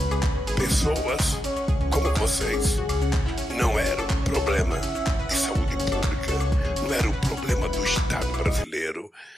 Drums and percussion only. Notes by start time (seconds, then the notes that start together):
0.11 closed hi-hat, cabasa, high woodblock
0.23 kick, clap, closed hi-hat, cabasa
0.47 open hi-hat, ride, cabasa
0.60 closed hi-hat, cabasa, high woodblock
0.71 kick, closed hi-hat, cabasa
0.84 closed hi-hat
0.96 open hi-hat, ride, cabasa
1.08 closed hi-hat, cabasa
1.20 kick, clap, closed hi-hat, cabasa
1.44 open hi-hat, ride, cabasa
1.56 closed hi-hat, cabasa
1.68 kick, closed hi-hat, cabasa
1.81 closed hi-hat
1.92 open hi-hat, ride, cabasa
2.05 closed hi-hat, cabasa, high woodblock
2.16 kick, clap, closed hi-hat, cabasa
2.29 closed hi-hat
2.41 open hi-hat, ride, cabasa
2.53 closed hi-hat, cabasa, high woodblock
2.65 kick, closed hi-hat, cabasa
2.77 closed hi-hat
2.89 open hi-hat, ride, cabasa, high woodblock
3.02 closed hi-hat, cabasa
3.13 kick, clap, closed hi-hat, cabasa
3.38 open hi-hat, ride, cabasa
3.50 closed hi-hat, cabasa
3.62 kick, closed hi-hat, cabasa
3.74 closed hi-hat
3.86 open hi-hat, ride, cabasa
3.98 closed hi-hat, cabasa, high woodblock
4.10 kick, clap, closed hi-hat, cabasa
4.34 open hi-hat, ride, cabasa
4.47 closed hi-hat, cabasa, high woodblock
4.59 kick, closed hi-hat, cabasa
4.71 closed hi-hat
4.83 open hi-hat, ride, cabasa
4.95 closed hi-hat, cabasa
5.07 kick, clap, closed hi-hat, cabasa
5.31 open hi-hat, ride, cabasa
5.44 closed hi-hat, cabasa
5.55 kick, closed hi-hat, cabasa
5.68 closed hi-hat
5.80 open hi-hat, ride, cabasa
5.92 closed hi-hat, cabasa, high woodblock
6.03 kick, clap, closed hi-hat, cabasa
6.28 open hi-hat, ride, cabasa
6.40 closed hi-hat, cabasa, high woodblock
6.52 kick, closed hi-hat, cabasa
6.65 closed hi-hat
6.76 open hi-hat, ride, cabasa
6.89 closed hi-hat, cabasa
7.00 kick, clap, closed hi-hat, cabasa
7.25 open hi-hat, ride, cabasa
7.37 closed hi-hat, cabasa
7.49 kick, closed hi-hat, cabasa
7.61 closed hi-hat
7.73 open hi-hat, ride, cabasa
7.86 closed hi-hat, cabasa, high woodblock
7.97 kick, clap, closed hi-hat, cabasa
8.22 open hi-hat, ride, cabasa
8.34 closed hi-hat, cabasa, high woodblock
8.46 kick, closed hi-hat, cabasa
8.58 closed hi-hat